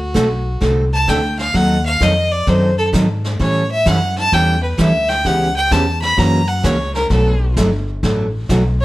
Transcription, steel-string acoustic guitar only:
0.14 0.27 D3 medium
0.14 0.27 A3 medium
0.14 0.27 C4 medium
0.14 0.27 F#4 medium
0.14 0.27 A4 medium
0.61 0.83 D3 medium
0.61 0.84 A3 medium
0.61 0.84 C4 medium
0.61 0.84 F#4 medium
0.61 0.84 A4 medium
1.08 1.20 D3 medium
1.08 1.20 A3 medium
1.08 1.20 C4 medium
1.08 1.20 F#4 medium
1.08 1.20 A4 medium
1.54 1.76 D#3 medium
1.54 1.77 F#3 medium
1.54 1.77 C4 medium
1.54 1.77 D#4 medium
1.54 1.77 A4 medium
2.00 2.12 D#3 medium
2.00 2.12 F#3 medium
2.00 2.13 C4 medium
2.00 2.13 D#4 medium
2.00 2.13 A4 medium
2.47 2.69 D#3 medium
2.47 2.69 F#3 medium
2.47 2.70 C4 medium
2.47 2.70 D#4 medium
2.47 2.70 A4 medium
2.93 3.05 D#3 medium
2.93 3.05 F#3 medium
2.93 3.05 C4 medium
2.93 3.05 D#4 medium
2.93 3.06 A4 medium
3.39 3.62 E3 medium
3.39 3.62 G3 medium
3.39 3.62 C#4 medium
3.39 3.62 E4 medium
3.39 3.62 A4 medium
3.86 3.98 E3 medium
3.86 3.98 G3 medium
3.86 3.98 C#4 medium
3.86 3.98 E4 medium
3.86 3.98 A4 medium
4.32 4.55 E3 medium
4.32 4.55 G3 medium
4.32 4.55 C#4 medium
4.32 4.55 E4 medium
4.32 4.56 A4 medium
4.78 4.90 E3 medium
4.78 4.90 G3 medium
4.78 4.91 C#4 medium
4.78 4.91 E4 medium
4.78 4.91 A4 medium
5.25 5.47 C#3 medium
5.25 5.48 E3 medium
5.25 5.48 B3 medium
5.25 5.48 C#4 medium
5.25 5.48 G4 medium
5.71 5.83 C#3 medium
5.71 5.83 E3 medium
5.71 5.83 B3 medium
5.71 5.84 C#4 medium
5.71 5.84 G4 medium
6.17 6.40 C#3 medium
6.17 6.40 E3 medium
6.17 6.40 A#3 medium
6.17 6.40 C#4 medium
6.17 6.40 F#4 medium
6.63 6.75 C#3 medium
6.63 6.76 E3 medium
6.63 6.76 A#3 medium
6.63 6.76 C#4 medium
6.63 6.76 F#4 medium
7.10 7.33 B2 medium
7.10 7.33 F#3 medium
7.10 7.33 A3 medium
7.10 7.33 D4 medium
7.10 7.33 F#4 medium
7.57 7.69 B2 medium
7.57 7.69 F#3 medium
7.57 7.69 A3 medium
7.57 7.69 D4 medium
7.57 7.69 F#4 medium
8.03 8.26 B2 medium
8.03 8.25 F#3 medium
8.03 8.26 A3 medium
8.03 8.26 D4 medium
8.03 8.26 F#4 medium
8.50 8.61 B2 medium
8.50 8.62 F#3 medium
8.50 8.62 A3 medium
8.50 8.62 D4 medium
8.50 8.62 F#4 medium

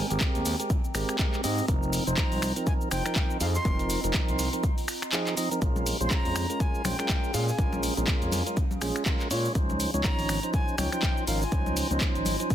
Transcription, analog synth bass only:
0.10 0.17 G#1 medium
0.35 0.42 D#2 medium
0.45 0.55 D#2 loud
0.95 1.04 G#1 medium
1.44 1.61 G#2 medium
1.68 1.99 F1 loud
2.07 2.14 F1 medium
2.32 2.38 C2 medium
2.42 2.51 C2 loud
2.91 3.00 F1 medium
3.41 3.58 F2 medium
3.65 3.96 F1 loud
4.04 4.11 F1 medium
4.29 4.35 C2 medium
4.39 4.48 C2 loud
5.62 5.92 A#1 loud
6.01 6.07 A#1 medium
6.25 6.32 F2 medium
6.36 6.45 F2 loud
6.85 6.94 A#1 medium
7.34 7.51 A#2 medium
7.59 7.89 A#1 loud
7.97 8.04 A#1 medium
8.22 8.29 F2 medium
8.32 8.41 F2 loud
8.81 8.91 A#1 medium
9.31 9.48 A#2 medium
9.55 9.86 C#2 loud
9.94 10.01 C#2 medium
10.19 10.25 G#1 medium
10.29 10.38 G#1 loud
10.78 10.87 C#2 medium
11.27 11.45 G#1 medium
11.52 11.83 C#2 loud
11.91 11.97 C#2 medium
12.15 12.22 G#1 medium
12.26 12.35 G#1 loud

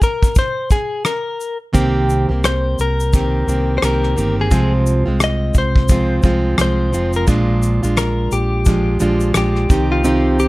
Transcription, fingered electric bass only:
1.74 2.26 C2 medium
2.29 2.74 C2 medium
2.79 3.44 C2 medium
3.47 3.79 C2 medium
3.82 4.14 C2 medium
4.17 4.48 G1 medium
4.51 5.03 C2 medium
5.07 5.51 C2 medium
5.55 6.20 C2 medium
6.24 6.56 C2 medium
6.58 6.90 C2 medium
6.93 7.25 F1 medium
7.28 7.79 A#1 medium
7.83 8.28 A#1 medium
8.32 8.97 A#1 medium
9.01 9.33 A#1 medium
9.35 9.67 A#1 medium
9.70 10.48 C2 medium

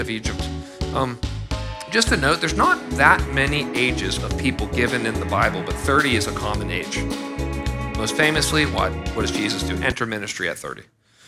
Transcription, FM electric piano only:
0.24 0.37 C#4 loud
0.24 0.37 F#4 loud
0.39 0.58 C#4 loud
0.39 0.58 F#4 loud
0.81 1.00 C#4 medium
0.81 1.00 F#4 loud
0.81 1.01 A4 medium
1.51 1.71 C5 loud
1.51 1.70 D#5 medium
1.51 1.70 A5 loud
2.06 2.41 B3 medium
2.06 2.41 D#4 medium
2.06 2.41 E4 medium
2.06 2.42 G#4 medium
2.48 2.83 B3 medium
2.48 2.83 D#4 medium
2.48 2.84 E4 medium
2.48 2.84 G#4 medium
2.91 3.48 B3 medium
2.91 3.48 D#4 medium
2.91 3.49 E4 medium
2.91 3.49 G#4 medium
3.60 3.83 B3 medium
3.60 3.84 D#4 medium
3.60 3.84 E4 medium
3.60 3.84 G#4 medium
3.88 4.23 B3 medium
3.88 4.23 D#4 medium
3.88 4.23 E4 medium
3.88 4.23 F#4 medium
4.30 4.65 C#4 medium
4.30 4.65 D4 medium
4.30 4.65 F#4 medium
4.30 4.65 G#4 medium
4.72 5.07 C#4 medium
4.72 5.07 D4 medium
4.72 5.07 F#4 medium
4.72 5.07 B4 medium
5.14 5.72 C#4 medium
5.14 5.72 D4 medium
5.14 5.72 F#4 medium
5.14 5.73 G#4 loud
5.84 6.07 C#4 medium
5.84 6.07 D4 medium
5.84 6.08 F#4 medium
5.84 6.08 G#4 medium
6.12 6.47 C#4 medium
6.12 6.47 D4 medium
6.12 6.47 F#4 medium
6.12 6.47 G#4 loud
6.54 6.89 C#4 medium
6.54 6.89 E4 medium
6.54 6.89 G#4 medium
6.54 6.89 B4 medium
6.95 7.30 C#4 medium
6.95 7.31 E4 medium
6.95 7.31 G#4 medium
6.95 7.31 B4 loud
7.38 7.96 C#4 medium
7.38 7.96 E4 medium
7.38 7.96 G#4 medium
7.38 7.96 B4 medium
8.08 8.31 C#4 medium
8.08 8.31 E4 medium
8.08 8.31 G#4 medium
8.08 8.32 B4 medium
8.35 8.70 C#4 medium
8.35 8.71 E4 medium
8.35 8.71 G#4 medium
8.35 8.71 B4 loud
8.78 9.13 C#4 medium
8.78 9.13 F4 medium
8.78 9.13 F#4 medium
8.78 9.13 A#4 medium
9.19 9.54 C#4 medium
9.19 9.55 F4 medium
9.19 9.55 F#4 medium
9.19 9.55 A#4 medium
9.61 9.90 C#4 medium
9.61 9.90 F4 medium
9.61 9.89 F#4 medium
9.61 9.90 A#4 medium

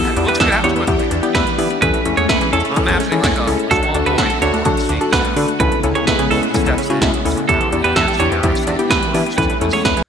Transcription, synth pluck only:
0.17 0.46 B3 medium
0.17 0.46 E4 medium
0.17 0.46 G4 loud
0.64 0.78 B3 medium
0.64 0.78 E4 medium
0.64 0.78 G4 medium
0.87 1.09 B3 medium
0.87 1.09 E4 medium
0.87 1.09 G4 loud
1.23 1.45 B3 medium
1.23 1.45 E4 medium
1.23 1.45 G4 loud
1.58 1.73 B3 medium
1.58 1.73 E4 medium
1.58 1.73 G4 loud
1.82 1.97 C#4 medium
1.82 1.97 E4 medium
1.82 1.97 A4 loud
2.06 2.35 C#4 medium
2.06 2.35 E4 medium
2.06 2.35 A4 medium
2.53 2.67 C#4 medium
2.53 2.67 E4 medium
2.53 2.67 A4 loud
2.76 2.98 C#4 medium
2.76 2.98 E4 medium
2.76 2.98 A4 loud
3.12 3.34 C#4 medium
3.12 3.34 E4 medium
3.12 3.34 A4 loud
3.47 3.62 C#4 medium
3.47 3.62 E4 medium
3.47 3.62 A4 loud
3.71 3.86 D4 medium
3.71 3.86 F#4 medium
3.71 3.86 A4 loud
3.95 4.24 D4 medium
3.95 4.24 F#4 medium
3.95 4.24 A4 loud
4.42 4.56 D4 medium
4.42 4.56 F#4 medium
4.42 4.56 A4 medium
4.65 4.87 D4 medium
4.65 4.87 F#4 medium
4.65 4.87 A4 loud
5.01 5.23 D4 medium
5.01 5.23 F#4 medium
5.01 5.23 A4 loud
5.36 5.51 D4 medium
5.36 5.51 F#4 medium
5.36 5.51 A4 loud
5.60 5.75 C#4 medium
5.60 5.75 E4 medium
5.60 5.75 A4 loud
5.84 6.13 C#4 medium
5.84 6.13 E4 medium
5.84 6.13 A4 loud
6.31 6.45 C#4 medium
6.31 6.45 E4 medium
6.31 6.45 A4 medium
6.54 6.76 C#4 medium
6.54 6.76 E4 medium
6.54 6.76 A4 loud
6.90 7.12 C#4 medium
6.90 7.12 E4 medium
6.90 7.12 F#4 loud
7.25 7.40 C#4 medium
7.25 7.40 E4 medium
7.25 7.40 A4 medium
7.49 7.63 B3 medium
7.49 7.63 E4 medium
7.49 7.63 G4 loud
7.72 8.02 B3 medium
7.72 8.02 E4 medium
7.72 8.02 G4 loud
8.20 8.34 B3 medium
8.20 8.34 E4 medium
8.20 8.34 G4 loud
8.43 8.65 B3 medium
8.43 8.65 E4 medium
8.43 8.65 G4 loud
8.79 9.01 B3 medium
8.79 9.01 E4 medium
8.79 9.01 G4 loud
9.14 9.29 B3 medium
9.14 9.29 E4 medium
9.14 9.29 G4 loud
9.38 9.53 C#4 medium
9.38 9.53 E4 medium
9.38 9.53 A4 loud
9.62 9.91 C#4 medium
9.62 9.91 E4 medium
9.62 9.91 A4 loud

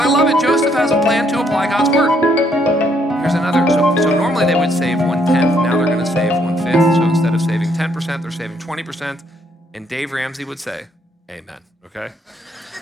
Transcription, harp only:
0.00 0.91 G#3 medium
0.00 1.34 B3 medium
0.78 2.51 C#4 medium
0.92 1.49 G#3 medium
1.36 3.09 B3 medium
1.51 2.65 G#3 medium
2.52 3.27 C#4 medium
2.66 4.83 G#3 medium
3.10 3.27 B3 medium
3.25 4.40 F3 medium
4.27 6.00 C4 medium
4.41 4.98 F3 medium
4.84 6.58 G#3 medium
4.99 6.14 F3 medium
6.01 9.91 C4 medium
6.16 6.76 F3 medium
6.60 6.76 G#3 soft
6.74 10.64 E3 medium

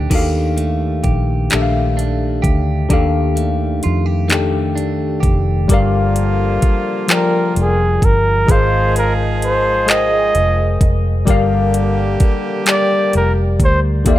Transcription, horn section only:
5.68 7.97 D3 medium
5.68 7.97 F3 medium
5.68 7.98 A#3 medium
5.68 7.97 F4 medium
8.47 10.76 F3 medium
8.47 10.76 G#3 medium
8.47 10.76 D#4 medium
8.47 10.76 G#4 medium
11.26 13.55 D3 medium
11.26 13.55 G3 medium
11.26 13.55 A#3 medium
11.26 13.55 G4 medium
14.06 14.19 D3 medium
14.06 14.19 F3 medium
14.06 14.19 A#3 medium
14.06 14.19 F4 medium

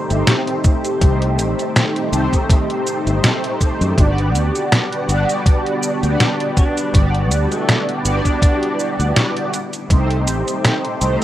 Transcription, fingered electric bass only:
0.11 0.23 G1 loud
1.01 1.39 C2 loud
1.39 1.53 A1 loud
2.12 2.27 C2 medium
3.07 3.19 G1 medium
3.81 3.93 F#2 loud
3.98 4.35 G1 loud
4.35 4.49 D2 loud
5.09 5.23 G1 medium
6.03 6.15 D2 medium
6.94 7.31 G1 loud
7.31 7.45 D2 loud
8.05 8.20 G1 medium
8.99 9.12 D2 medium
9.90 10.28 C2 loud
10.28 10.42 A1 loud
11.01 11.16 C2 medium

